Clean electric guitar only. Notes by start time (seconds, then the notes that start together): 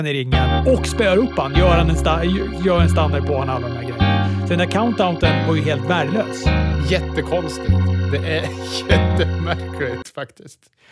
0.32 D#3 A#3 C#4 G4
1.55 D#3 A#3 C#4 G4
4.00 D#3 A#3 C#4 G4
5.23 G#2 F#3 C4 D#4
6.46 G#2 F#3 C4 D#4
8.91 G#2 F#3 C4 D#4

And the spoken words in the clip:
i ringen och spöar upp han, gör, han en, gör en standard på honom, alla de här grejerna. Så den där count-outen var ju helt värdelös. Jättekonstigt. Det är jättemärkligt faktiskt.